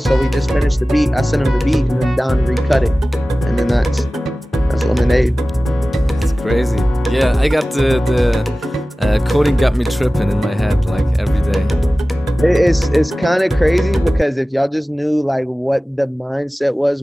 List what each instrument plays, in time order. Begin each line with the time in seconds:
0.05 fingered electric bass B1, grand piano D3 F#3 B3 C#4, balafon D4 B4, trumpet B4, kick, low conga, shaker
0.22 shaker
0.33 balafon D4 B4, finger snap, cross-stick, open hi-hat, low bongo
0.48 grand piano D3 F#3 B3 C#4, balafon E4 C#5, trumpet C#5, finger snap, kick, cross-stick, low bongo, shaker
0.61 balafon F#4 D5, kick, high bongo, shaker
0.77 shaker
0.89 grand piano D3 F#3 B3 C#4, balafon F#4 D5, trumpet C#5, high bongo, shaker
1.06 fingered electric bass B1, shaker
1.17 fingered electric bass A1, grand piano D3 F#3 B3 C#4, low conga, shaker
1.34 high bongo, shaker
1.45 balafon D4 B4, trumpet B4, kick, low bongo, shaker
1.61 fingered electric bass B1, grand piano D3 F#3 B3 C#4, finger snap, cross-stick, shaker
1.73 fingered electric bass B2, balafon F#4 C#5, finger snap, kick, cross-stick, high bongo, shaker
1.89 grand piano D3 F#3 B3 C#4, shaker
2.01 fingered electric bass B1, balafon F#4 D5, trumpet F#4, low conga, shaker
2.17 shaker
2.29 fingered electric bass C#2, grand piano E3 G#3 B3 C#4, kick, low conga, shaker
2.46 shaker
2.57 balafon D4 B4, finger snap, cross-stick, low bongo
2.73 grand piano E3 G#3 B3 C#4, balafon B3 G#4, finger snap, kick, cross-stick, low bongo, shaker
2.86 kick, high bongo, shaker
3.02 balafon B3 G#4, shaker
3.13 grand piano E3 G#3 B3 C#4, finger snap, cross-stick, high bongo, shaker
3.30 fingered electric bass B1, balafon D4 B4, shaker
3.41 grand piano E3 G#3 B3 C#4, low conga, shaker
3.58 balafon E4 C#5, high bongo, shaker
3.69 fingered electric bass C#2, kick, open hi-hat, low bongo
3.85 grand piano E3 G#3 B3 C#4, balafon D4 B4, finger snap, cross-stick, shaker
3.98 finger snap, cross-stick, high bongo, shaker
4.13 grand piano E3 G#3 B3 C#4, balafon B3 G#4, shaker
4.25 balafon E4 C#5, low conga
4.42 shaker
4.53 fingered electric bass C#2, grand piano E3 G#3 B3 C#4, balafon E4 B4, kick, low conga, shaker
4.70 shaker
4.81 balafon D4 B4, finger snap, cross-stick, low bongo
4.97 grand piano E3 G#3 B3 C#4, balafon B3 G#4, finger snap, kick, cross-stick, low bongo, shaker
5.10 balafon E4 B4, kick, high bongo, shaker
5.26 shaker
5.37 grand piano E3 G#3 B3 C#4, balafon D4 B4, high bongo, shaker
5.54 fingered electric bass B1, shaker
5.65 grand piano E3 G#3 B3 C#4, low conga, shaker
5.82 high bongo, shaker
5.93 fingered electric bass C#2, balafon E4 C#5, kick, open hi-hat, low bongo
6.09 grand piano E3 G#3 B3 C#4, finger snap, cross-stick, shaker
6.22 balafon E4 B4, finger snap, kick, cross-stick, high bongo, shaker
6.38 grand piano E3 G#3 B3 C#4, shaker
6.49 fingered electric bass B1, grand piano D3 F#3 B3 C#4, balafon D4 B4, low conga
6.66 shaker
6.77 grand piano D3 F#3 B3 C#4, kick, low conga, shaker
6.95 shaker
7.05 balafon D4 B4, finger snap, cross-stick, low bongo
7.21 grand piano D3 F#3 B3 C#4, balafon C#4 A4, finger snap, kick, cross-stick, low bongo, shaker
7.34 kick, high bongo, shaker
7.50 balafon C#4 A4, shaker
7.61 grand piano D3 F#3 B3 C#4, finger snap, cross-stick, high bongo, shaker
7.78 fingered electric bass B1, balafon D4 B4, shaker
7.90 grand piano D3 F#3 B3 C#4, low conga, shaker
8.06 balafon E4 C#5, high bongo, shaker
8.17 fingered electric bass A1, kick, open hi-hat, low bongo
8.33 grand piano D3 F#3 B3 C#4, balafon D4 B4, finger snap, cross-stick, shaker
8.46 finger snap, cross-stick, high bongo, shaker
8.62 grand piano D3 F#3 B3 C#4, balafon C#4 A4, shaker
8.74 balafon E4 C#5, low conga
8.90 shaker
9.02 fingered electric bass B1, grand piano D3 F#3 B3 C#4, balafon D4 B4, kick, low conga, shaker
9.19 shaker
9.30 balafon D4 B4, finger snap, cross-stick, open hi-hat, low bongo
9.46 grand piano D3 F#3 B3 C#4, balafon C#4 A4, finger snap, kick, cross-stick, low bongo, shaker
9.58 balafon D4 B4, kick, high bongo, shaker
9.75 shaker
9.85 grand piano D3 F#3 B3 C#4, balafon D4 B4, finger snap, cross-stick, high bongo, shaker
10.03 fingered electric bass B1, shaker
10.14 fingered electric bass A1, grand piano D3 F#3 B3 C#4, high tom, low conga, shaker
10.31 high tom, high bongo, shaker
10.42 balafon E4 C#5, mid tom, low bongo, shaker
10.58 fingered electric bass B1, grand piano D3 F#3 B3 C#4, shaker
10.70 fingered electric bass A1, balafon D4 B4, kick, mid tom, high bongo, shaker
10.86 grand piano D3 F#3 B3 C#4, shaker
10.98 fingered electric bass B1, balafon D4 B4, floor tom, low conga, shaker
11.15 floor tom, shaker
11.26 fingered electric bass C#2, grand piano E3 G#3 B3 C#4, kick, low conga, shaker
11.43 shaker
11.54 balafon D4 B4, finger snap, cross-stick
11.70 grand piano E3 G#3 B3 C#4, balafon B3 G#4, finger snap, kick, cross-stick, low bongo, shaker
11.83 kick, high bongo, shaker
11.99 balafon B3 G#4, shaker
12.10 grand piano E3 G#3 B3 C#4, finger snap, cross-stick, shaker
12.27 fingered electric bass B1, balafon D4 B4, shaker
12.39 grand piano E3 G#3 B3 C#4, low conga, shaker
12.55 balafon E4 C#5, shaker
12.67 fingered electric bass C#2, kick, low bongo
12.82 grand piano E3 G#3 B3 C#4, balafon D4 B4, finger snap, cross-stick, shaker
12.95 finger snap, cross-stick, high bongo, shaker
13.11 grand piano E3 G#3 B3 C#4, balafon B3 G#4, shaker
13.22 balafon E4 C#5, low conga
13.39 shaker
13.51 fingered electric bass C#2, grand piano E3 G#3 B3 C#4, balafon E4 B4, kick, low conga, shaker
13.67 shaker
13.78 balafon D4 B4, finger snap, cross-stick
13.94 grand piano E3 G#3 B3 C#4, balafon B3 G#4, finger snap, kick, cross-stick, low bongo, shaker
14.07 balafon E4 B4, kick, high bongo, shaker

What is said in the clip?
So we just finished the beat. I sent him the beat and then Don recut it. And then that's that's lemonade. That's crazy. Yeah, I got the the uh, coding got me tripping in my head like every day. It's it's kind of crazy because if y'all just knew like what the mindset was